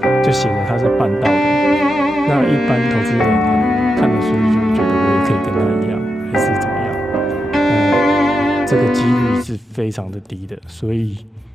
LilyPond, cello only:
\new Staff \with { instrumentName = "Cello" } { \time 4/4 \key c \minor \tempo 4 = 76 r4. d'4. bes4 | a16 a16 b8 a4 des'4 r4 | r4. d'4. b4 | }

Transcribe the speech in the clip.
就写着他是办到的嘛。那一般投资人可能看的书就觉得我也可以跟他一样，还是怎么样？那。这个几率是非常的低的，所以